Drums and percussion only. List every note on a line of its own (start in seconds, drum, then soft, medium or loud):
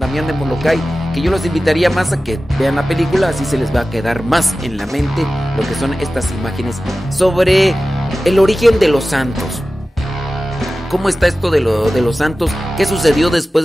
0.02 kick loud
0.02 crash medium
0.56 snare soft
0.65 snare loud
0.65 crash medium
0.87 snare soft
1.26 kick loud
1.26 crash medium
1.88 snare loud
1.88 crash medium
2.50 kick loud
2.50 crash medium
3.04 snare soft
3.12 snare loud
3.12 crash medium
3.34 snare soft
3.75 kick loud
3.75 crash medium
4.36 high tom medium
4.59 snare medium
4.78 snare medium
4.89 snare loud
4.98 kick loud
4.98 crash medium
5.61 snare loud
5.61 crash medium
6.24 kick loud
6.24 crash medium
6.86 snare loud
6.86 crash medium
7.48 kick loud
7.48 crash medium
8.11 snare loud
8.11 crash medium
8.33 snare soft
8.73 kick loud
8.73 crash medium
9.35 snare loud
9.35 crash medium
9.97 kick loud
9.97 crash medium
10.51 snare soft
10.59 snare loud
10.59 crash medium
11.22 kick loud
11.22 crash medium
11.84 snare loud
11.84 crash medium
12.47 kick loud
12.47 crash medium
13.00 snare soft
13.10 snare loud
13.10 crash medium
13.31 snare soft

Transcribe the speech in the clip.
Damián de Molokai, que yo los invitaría más a que vean la película, así se les va a quedar más en la mente lo que son estas imágenes sobre el origen de los santos. ¿Cómo está esto de, lo, de, los santos? ¿Qué sucedió después